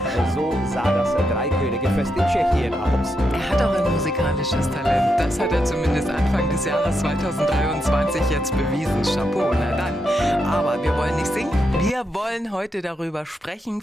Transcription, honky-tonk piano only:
0.04 C5 E5 G5
0.16 C5 E5 G5
0.37 C5 E5 A#5
0.50 C5 E5 A5
0.71 C5 E5 G5
0.83 C5 E5 G5
1.04 C5 E5 A5
1.16 C5 E5 G5
1.38 C5 E5 G5
1.51 C5 E5 G5
1.72 C5 E5 G5
1.84 C5 E5 G5
2.05 C5 E5 A#5
2.18 C5 F5 A5
2.38 C5 F5 A5
2.51 C5 F5 G5
2.71 C5 F5 C6
2.84 C5 F5 A5
3.05 C5 F5 A5
3.17 C5 F5 A5
3.39 C5 F5 G5
3.51 C5 E5 G5
3.71 C5 E5 G5
3.84 C5 E5 G5
4.04 C5 E5 G5
4.17 C5 E5 A#5
4.37 C5 E5 A#5
4.50 C5 E5 A#5
4.71 C5 E5 A#5
4.84 B4 D5 G5
5.05 B4 D5 F5
5.18 B4 D5 E5
5.38 B4 D5 F5
5.50 B4 D5 G5
5.71 B4 D5 F5
5.84 B4 D5 G5
6.04 B4 D5 G5
6.16 C5 E5 G5
6.38 C5 E5 A5
6.51 C5 E5 G5
6.71 C5 E5 A5
6.84 C5 E5 G5
7.04 C5 E5 A5
7.17 C5 E5 G5
7.38 C5 E5 G5
7.51 C5 E5 A5
7.72 C5 E5 A5
7.84 C5 E5 A5
8.05 C5 E5 A5
8.17 C5 E5 G5
8.38 C5 E5 G5
8.50 C5 E5 A5
8.71 C5 E5 G5
8.84 B4 D5 G5
9.05 B4 D5 A5
9.18 B4 D5 G5
9.38 B4 D5 F5
9.51 B4 D5 G5
9.71 B4 D5 G5
9.84 B4 D5 F5
10.05 B4 D5 G5
10.18 B4 D5 E5
10.39 B4 D5 A5
10.51 B4 D5 G5
10.72 B4 D5 F5
10.85 B4 D5 A5
11.06 B4 D5 G5
11.18 B4 D5 G5
11.39 B4 D5 G5
11.52 C5 E5 G5
11.72 C5 E5 G5
11.85 C5 E5

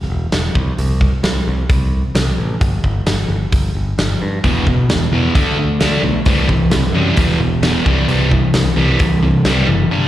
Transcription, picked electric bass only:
0.10 E1
0.32 E1
0.56 C2
0.79 C2
1.23 C2
1.48 C2
1.69 C2
2.15 C2
2.38 A1
2.61 G1
2.84 G1
3.06 G1
3.28 G1
3.53 G1
3.75 G1
3.98 G1
4.22 G2
4.44 E1
4.89 E1
5.12 E2
5.35 D2
5.80 D2
6.03 B1
6.26 C2
6.49 C2
6.70 C2
6.92 F#2
7.17 E1
7.38 E1
7.61 E1
7.86 C2
8.08 C2
8.54 C2
8.77 C2
9.00 C2
9.45 C2
9.67 F#1

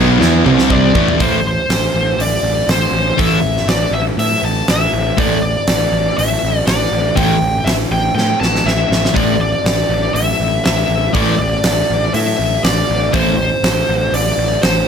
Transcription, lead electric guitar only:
0.72 D5
1.21 C5
1.47 C5
2.21 D5
2.71 C5
3.19 E5
3.69 D5
3.93 E5
4.19 E5
4.45 A5
4.70 E5
5.19 D5
5.43 D5
6.18 E5
6.67 D5
7.16 G5
7.64 E5
7.92 G5
8.15 G5
8.40 A5
8.66 E5
9.16 D5
9.41 D5
10.15 E5
10.65 E5
11.14 D5
11.39 D5
12.15 E5
12.64 D5
13.13 C5
13.38 C5
14.14 D5
14.62 C5

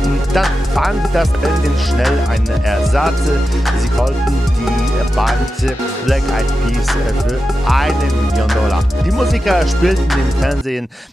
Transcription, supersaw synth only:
Already playing: C#4 F#4 G#4 A#4 F5
0.24 C#4 F#4 G#4 A#4 G#5
0.65 C#4 F#4 G#4 A#4 F5
1.25 C#4 F4 G#4 B4 D#5
1.85 C#4 F4 G#4 B4 G#5
2.26 C#4 F4 G#4 B4 D#5
2.86 C#4 F4 G#4 A#4 F5
3.47 C#4 F4 G#4 A#4 A#5
3.87 C#4 F4 G#4 A#4 F5
4.47 B3 F#4 G#4 A#4 D#5
5.08 B3 F#4 G#4 A#4 F#5
5.79 B3 F#4 G#4 A#4 F5
5.88 B3 F#4 G#4 A#4 F5
6.08 C#4 F#4 G#4 A#4 F5
6.69 C#4 F#4 G#4 A#4 G#5
7.09 C#4 F#4 G#4 A#4 F5
7.69 C#4 F4 G#4 B4 D#5
8.30 C#4 F4 G#4 B4 G#5
8.70 C#4 F4 G#4 B4 D#5
9.30 C#4 F4 G#4 A#4 F5
9.91 C#4 F4 G#4 A#4 A#5
10.31 C#4 F4 G#4 A#4 F5

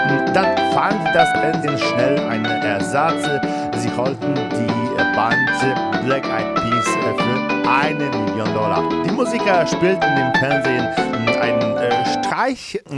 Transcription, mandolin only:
Already playing: G5
0.43 A5
0.57 G5
1.06 G5
1.19 F#5
1.68 E5
1.81 D5
2.31 E5
2.44 F#5
3.09 E5
3.24 F#5
4.98 G5
5.31 A5
5.47 G5
5.60 G5
5.93 F#5
6.10 E5
6.23 D5
6.56 E5
6.72 E5
6.86 C5
7.18 D5
7.35 D5
7.49 B4
7.64 B4
10.02 G5
10.34 A5
10.51 G5
10.64 G5
10.97 F#5
11.13 E5
11.27 D5
11.91 G5

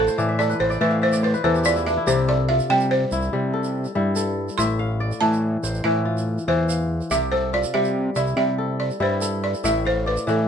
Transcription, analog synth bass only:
0.19 A2
0.60 A1
0.81 A2
1.44 E2
2.07 C2
2.70 C3
3.12 C2
3.33 C3
3.96 G2
4.58 A1
5.21 A2
5.63 A1
5.84 A2
6.48 E2
7.11 C2
7.74 C3
8.16 C2
8.36 C3
9.00 G2
9.64 A1
10.27 A2

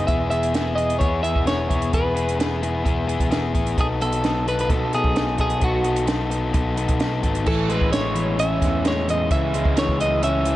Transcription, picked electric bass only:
0.08 E1
1.01 E2
1.35 E1
1.70 E1
1.93 E1
2.85 E1
3.20 E1
3.54 A1
3.77 B1
4.70 B2
5.04 B1
5.39 B1
5.62 B1
6.54 B1
6.89 B1
7.23 G#1
7.47 A1
7.81 A1
8.62 E2
9.31 C#2
9.65 C#2
9.88 C#2

